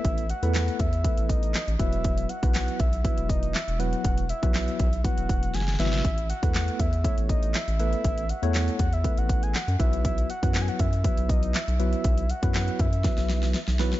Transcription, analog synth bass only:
\new Staff \with { instrumentName = "Analog synth bass" } { \clef bass \time 4/4 \key a \lydian \tempo 4 = 120 a,,8. e,8. e,8. a,,4 a,,16 e,,8~ | e,,8. b,,8. b,,8. e,,4 e,,8. | e,,8. b,,8. b,,8. e,,16 e,,8 fis,,8 gis,,8 | a,,8. e,8. e,8. a,,4 a,,8. |
a,,8. e,8. e,8. a,,4 fis,16 b,,8~ | b,,8. fis,8. fis,8. b,,4 b,,8. | b,,8. fis,8. fis,8. b,,4 b,,8. | }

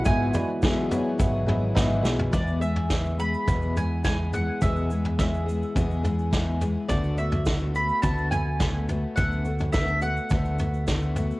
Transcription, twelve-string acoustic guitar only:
\new Staff \with { instrumentName = "Twelve-string acoustic guitar" } { \time 4/4 \key e \mixolydian \tempo 4 = 105 <gis, e fis b e' gis'>8 <fis b e' gis'>8 <gis, e fis b e' gis'>8 <fis b e' gis'>8 <fis b e' gis'>8 <fis b e' gis'>8 <gis, e fis b e' gis'>8 <fis b e' gis'>8 | <e, b, e gis b gis'>8 <e gis b gis'>8 <e gis b gis'>8 <e gis b gis'>8 <e, b, e gis b gis'>8 <e gis b gis'>8 <e gis b gis'>8 <e gis b gis'>8 | <e, b, e gis b gis'>8 <e gis b gis'>8 <e gis b gis'>8 <e gis b gis'>8 <e, b, e gis b gis'>8 <e gis b gis'>8 <e gis b gis'>8 <e gis b gis'>8 | <d a b fis'>8 <a b fis'>8 <d a b fis'>8 <a b fis'>8 <d a b fis'>8 <a b fis'>8 <d a b fis'>8 <a b fis'>8 |
<d a b fis'>8 <a b fis'>8 <d a b fis'>8 <a b fis'>8 <d a b fis'>8 <a b fis'>8 <d a b fis'>8 <a b fis'>8 | }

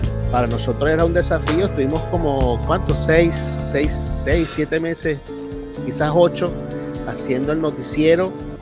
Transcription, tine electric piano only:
\new Staff \with { instrumentName = "Tine electric piano" } { \time 6/8 \key b \dorian \tempo 4. = 42 << { r2 <e'' gis''>16 <fis'' a''>16 <gis'' b''>16 <a'' cis'''>16~ | <a'' cis'''>16 r2 r16 <cis' a'>8 | <d a cis' d' b'>8 <fis' d''>8 <d' b'>8 <d' a'>4. | } \\ { <a, a gis' b' cis''>4 r8 <a, a gis' b' e''>4 r8 | <d a f' c'' e''>4 r2 | r2. | } >> }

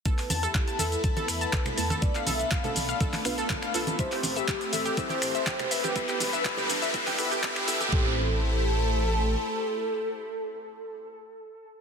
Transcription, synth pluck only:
\new Staff \with { instrumentName = "Synth pluck" } { \time 4/4 \key a \minor \tempo 4 = 122 a'16 r16 a''16 a'16 r16 a''16 a'16 r16 a''16 a'16 r16 a''16 a'16 r16 a''16 a'16 | r16 f''16 a'16 r16 f''16 a'16 r16 f''16 a'16 r16 f''16 a'16 r16 f''16 a'16 r16 | e''16 g'16 r16 e''16 g'16 r16 e''16 g'16 e''16 g'16 r16 e''16 g'16 r16 e''16 g'16 | e''16 g'16 r16 e''16 e''16 g'16 r16 e''16 e''16 g'16 e''16 g'16 r16 g'16 e''16 g'16 |
g'8 r2. r8 | r1 | }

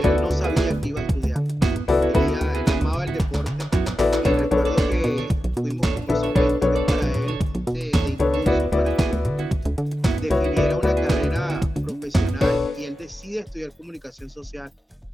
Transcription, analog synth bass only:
\new Staff \with { instrumentName = "Analog synth bass" } { \clef bass \time 4/4 \key b \dorian \tempo 4 = 114 d,8 d,8 r16 d,16 d8 r16 d,16 d8 fis,8 cis,8 | d,8 d,8 r16 d,16 d8 r16 d,16 d8 fis,8 ais,,8 | b,,8 b,,8 r16 b,,16 b,8 r16 b,,16 b,8 e,8 ais,,8 | b,,8 b,,8 r16 b,,16 b,8 r16 b,,16 b,8 e,8 cis,8 |
d,8 d,8 r16 d,16 d8 r16 d,16 d8 fis,8 cis,8 | d,8 d,8 r16 d,16 d8 r16 d,16 d8 fis,8 b,,8 | r1 | }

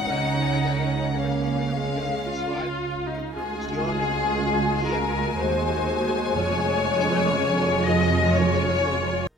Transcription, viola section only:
\new Staff \with { instrumentName = "Viola section" } { \time 3/4 \key des \major \tempo 4 = 60 << { des'4 bes8 aes8 f'8. ees'16 | f'2 ges'4 | f'2. | } \\ { r2. | aes2.~ | aes2. | } >> }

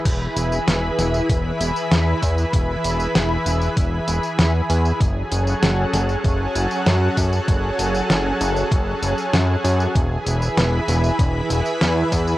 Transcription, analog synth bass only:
\new Staff \with { instrumentName = "Analog synth bass" } { \clef bass \time 4/4 \key e \major \tempo 4 = 97 e,,8 e,,8 e,,8 e,,8 e,,8 e,,8 e,8 e,8 | e,,8 e,,8 e,,8 e,,8 e,,8 e,,8 e,8 e,8 | fis,,8 fis,,8 fis,,8 fis,,8 fis,,8 fis,,8 fis,8 fis,8 | fis,,8 fis,,8 fis,,8 fis,,8 fis,,8 fis,,8 fis,8 fis,8 |
e,,8 e,,8 e,,8 e,,8 e,,8 e,,8 e,8 e,8 | }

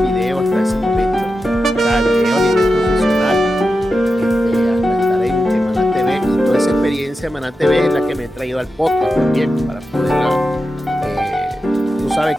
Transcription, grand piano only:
<<
  \new Staff \with { instrumentName = "Grand piano" } { \time 4/4 \key g \minor \tempo 4 = 194 <fis fis' fis''>4 <fis fis' fis''>8 <a a' c''>4 <fis fis' fis''>8 <fis fis' fis''>8 <g g' g''>8~ | <g g' g''>8 <bes bes' d''>4 <bes bes' d''>4 <bes bes' d''>4 <fis fis' fis''>8 | <fis fis' fis''>4 <fis fis' fis''>8 <a a' c''>4 <fis fis' fis''>8 <fis fis' fis''>8 <g g' g''>8~ | <g g' g''>8 <bes bes' c''>4 <bes bes' c''>4 <bes bes' c''>4 <fis fis' fis''>8 |
<fis fis' fis''>4 <fis fis' fis''>8 <a a' c''>4 <fis fis' fis''>8 <fis fis' fis''>8 <g g' g''>8 | r8 <c' c''>8 <d' a' bes' d''>4 r2 | r8 <c' fis' a' c''>8 <d' fis' a' d''>4 r2 | r8 <fis' fis''>8 <g' c'' ees'' g''>4 r2 |
r8 <a' d'' fis'' a''>8 <c'' fis'' a'' c'''>4 r4 fis''8 d''8 | g''8 fis''8 r2 g''8 fis''8 | }
  \new Staff \with { instrumentName = "Grand piano" } { \clef bass \time 4/4 \key g \minor r1 | r1 | r1 | r1 |
r1 | <g bes d'>4. <g bes d'>8 r2 | r8 <d fis>8 r2. | r4. <c ees bes>4. r4 |
<d fis c'>1 | r4. <g bes d'>4. r4 | }
>>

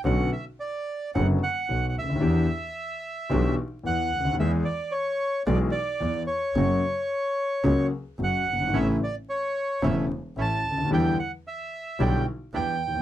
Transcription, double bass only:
\new Staff \with { instrumentName = "Double bass" } { \clef bass \time 4/4 \key b \minor \tempo 4 = 111 b,,8 r4. fis,,8 r8 b,,8 d,8 | e,8 r4. b,,8 r8 e,8 d,8 | e,8 r4. b,,8 r8 e,8 r8 | fis,,8 r4. cis,8 r8 fis,,8 g,,8 |
a,,8 r4. e,,8 r8 a,,8 d,8 | e,8 r4. b,,8 r8 e,8 r8 | }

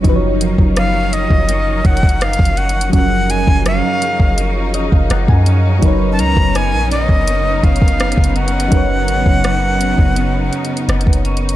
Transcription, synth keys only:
\new Staff \with { instrumentName = "Synth keys" } { \time 4/4 \key gis \dorian \tempo 4 = 83 << { r1 | r2 r8 dis''16 eis''16 fis''16 gis''8. | r1 | r1 | } \\ { <eis fis dis' b' cis''>1 | <eis fis cis' ais'>1 | <fis dis' ais' b' cis''>1 | <fis dis' ais' b' cis''>1 | } >> }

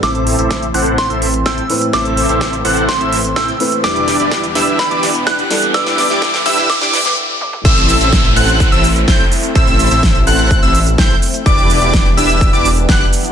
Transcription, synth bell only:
\new Staff \with { instrumentName = "Synth bell" } { \time 4/4 \key a \dorian \tempo 4 = 126 d'''2 c'''4 e'''4 | d'''2 c'''4 e'''4 | d'''2 b''4 fis'''4 | e'''2 d'''4 r4 |
r1 | r1 | r1 | }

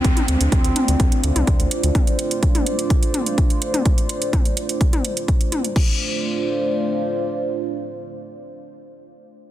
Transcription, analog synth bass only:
\new Staff \with { instrumentName = "Analog synth bass" } { \clef bass \time 4/4 \key d \minor \tempo 4 = 126 d,16 r16 d,16 d,16 d,16 d,16 r16 d,16 d,16 r16 d,16 c,16 d,16 d,16 r16 d,16 | r1 | r1 | r1 |
r1 | }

